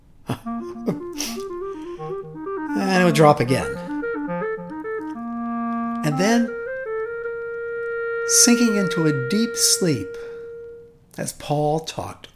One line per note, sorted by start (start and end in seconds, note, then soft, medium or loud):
0.45 0.63 A#3 medium
0.61 0.74 F4 medium
0.74 0.89 A#3 soft
0.88 0.99 D4 soft
1.00 1.16 F4 soft
1.14 1.24 D4 soft
1.24 1.39 A#3 medium
1.37 1.48 G4 medium
1.49 1.63 F4 medium
1.62 1.73 G4 medium
1.74 1.86 D#4 medium
1.85 1.97 F4 medium
1.97 2.12 D#3 medium
2.11 2.22 G4 medium
2.23 2.36 D#3 medium
2.35 2.45 D#4 medium
2.46 2.59 G4 medium
2.58 2.67 D#4 medium
2.68 2.82 D4 medium
2.80 2.93 C4 medium
2.93 3.09 A#3 medium
3.07 3.19 A3 medium
3.20 3.35 G3 medium
3.33 3.46 D#3 medium
3.47 3.64 F3 medium
3.63 3.74 A#4 medium
3.75 3.89 F3 medium
3.88 4.01 D4 medium
4.02 4.17 A#4 medium
4.16 4.27 D4 medium
4.27 4.44 F3 medium
4.43 4.56 A4 medium
4.57 4.72 F3 medium
4.71 4.83 D#4 medium
4.84 5.01 A4 medium
4.99 5.14 D#4 medium
5.14 6.10 A#3 medium
6.11 6.32 C4 medium
6.30 6.47 C5 medium
6.48 6.68 A#4 medium
6.67 6.85 C5 medium
6.86 7.07 A4 medium
7.06 7.24 A#4 medium
7.24 10.95 A#4 medium